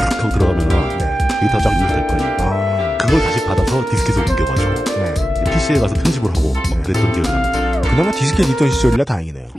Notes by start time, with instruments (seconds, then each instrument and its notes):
Already playing: grand piano C4 D4 F4 A4 A5, muted trumpet F5
0.01 analog synth bass A1, closed hi-hat
0.11 snare, clap, closed hi-hat
0.31 analog synth bass A#1, closed hi-hat
0.40 analog synth bass C2, grand piano A#3 D4 E4 G4, kick, closed hi-hat
0.60 analog synth bass B1, closed hi-hat
0.70 analog synth bass C2, horn section A#3 C4 E4 G4, muted trumpet G5, kick, closed hi-hat
0.90 closed hi-hat
1.00 kick, closed hi-hat
1.20 analog synth bass C2, kick, closed hi-hat
1.29 snare, clap, closed hi-hat
1.49 analog synth bass G1, closed hi-hat
1.59 analog synth bass G1, kick, open hi-hat
1.79 horn section A#3 C4 E4 G4, closed hi-hat
1.89 grand piano A#3 D4 E4 A4, kick, closed hi-hat
2.09 analog synth bass A#1, closed hi-hat
2.19 horn section A#3 C4 E4 G4, snare, closed hi-hat
2.39 analog synth bass G1, closed hi-hat
2.50 muted trumpet E5
2.78 horn section A#3 C4 E4 G4
3.08 analog synth bass G1, horn section A#3 F4 G4 A4, grand piano A#3 D4 F4 A4, muted trumpet A4, kick, closed hi-hat, crash
3.28 closed hi-hat
3.38 closed hi-hat, tambourine
3.58 analog synth bass G1, kick, closed hi-hat
3.67 muted trumpet A#4, snare, clap, closed hi-hat, tambourine
3.87 closed hi-hat
3.97 analog synth bass A#1, kick, open hi-hat, tambourine
4.17 horn section A#3 F4 G4 A4, closed hi-hat
4.27 analog synth bass G1, muted trumpet C5, kick, closed hi-hat, tambourine
4.47 closed hi-hat
4.56 analog synth bass G2, horn section A#3 F4 G4 A4, grand piano A#3 D4 F4 A4, kick, closed hi-hat, tambourine
4.76 closed hi-hat
4.86 muted trumpet D5, snare, clap, closed hi-hat, tambourine
5.06 closed hi-hat
5.16 analog synth bass G1, muted trumpet E5, kick, closed hi-hat, tambourine
5.36 analog synth bass G#1, closed hi-hat
5.45 analog synth bass A1, horn section C4 E4 F4 A4, grand piano C4 E4 G4 A4, kick, closed hi-hat
5.66 closed hi-hat
5.75 kick, closed hi-hat, tambourine
5.95 analog synth bass A1, kick, closed hi-hat
6.05 snare, clap, closed hi-hat, tambourine
6.25 closed hi-hat
6.35 analog synth bass C2, kick, open hi-hat, tambourine
6.54 horn section C4 E4 F4 A4, closed hi-hat
6.64 analog synth bass A1, kick, closed hi-hat, tambourine
6.84 closed hi-hat
6.94 analog synth bass A2, horn section C4 E4 F4 A4, grand piano C4 E4 G4 A4, closed hi-hat, tambourine
7.14 closed hi-hat
7.24 analog synth bass A1, muted trumpet F5, snare, clap, closed hi-hat, tambourine
7.44 closed hi-hat
7.53 analog synth bass A#1, horn section A#3 D4 F4 A4, grand piano C4 D4 F4 A4, closed hi-hat, tambourine
7.73 closed hi-hat
7.83 horn section A#3 D4 F4 A4, muted trumpet A4, kick, closed hi-hat
8.03 closed hi-hat
8.13 closed hi-hat, tambourine
8.33 analog synth bass A1, kick, closed hi-hat
8.40 muted trumpet C5, snare, clap, closed hi-hat, tambourine
8.45 muted trumpet A#4
8.62 closed hi-hat
8.72 analog synth bass A1, kick, open hi-hat, tambourine
8.92 horn section A#3 D4 F4 A4, closed hi-hat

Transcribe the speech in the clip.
하고 들어가면은 네. 데이터 쫙 입력될 거 아닙니까? 아. 그걸 다시 받아서 디스켓에 옮겨가지고 예. PC에 가서 편집을 하고 막 그랬던 기억이 납니다. 그나마 디스켓 있던 시절이라 다행이네요.